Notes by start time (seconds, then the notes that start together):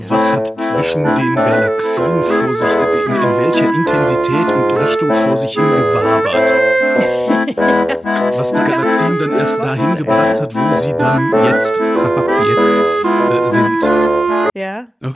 0.10 A2 A3 C4 E4
0.57 A3 C4 E4
0.73 E2
1.03 A3 C4 D4 E4
1.20 E4
1.35 A2 A3 C4 D4 A4
1.52 B4
1.68 A4
1.82 A3 C4 E4
1.97 E2 F4
2.28 A3 C4 E4 G#4
2.40 A4
2.47 G#4
2.55 A4
2.59 E2 G#3 B3 E4
2.64 G#4
2.71 A4
2.79 G#4
3.07 G#3 B3 E4 F4
3.23 B2
3.54 G#3 B3 E4
3.86 D2 A3 D4 F4
4.32 A3 D4 F4
4.47 G#2
4.76 A3 D4 F4 A4
5.08 A2 A3 C4 E4
5.56 A3 C4 E4 G#4
5.71 E2
6.02 A3 C4 E4 A4
6.26 D5
6.33 A2 A3 C4 E4 C5
6.80 A3 C4 D4
6.95 B2
7.27 A3 C4 E4
7.57 E2 G#3 B3 E4
8.04 G#3 B3 E4
8.20 B2
8.51 G#3 B3 D4 E4
8.68 E4
8.83 A3 C4 E4 A4
8.98 G#4
9.28 A3 C4 A4
9.32 D4
9.76 A3 C4 E4
10.08 A2 A3 C4 E4
10.54 A3 C4 E4
10.70 E2
10.99 A3 C4 D4
11.17 E4
11.32 A2 A3 C4 D4 A4
11.48 B4
11.65 A4
11.79 A3 C4 E4
11.95 E2 F4
12.26 A3 C4 E4 G#4
12.56 E2 G#3 B3 E4
13.03 G#3 B3 E4 F4
13.20 B2
13.51 G#3 B3 E4
13.82 D2 A3 D4 F4
14.28 A3 D4 G#4
14.44 A2 G#4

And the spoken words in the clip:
ja? Was hat zwischen den Galaxien vor sich, in, in welcher Intensität und Richtung vor sich hin gewabert? Was die so Galaxien dann erst dahin gebracht ja. hat, wo sie dann jetzt, jetzt äh, sind. Ja, Okay.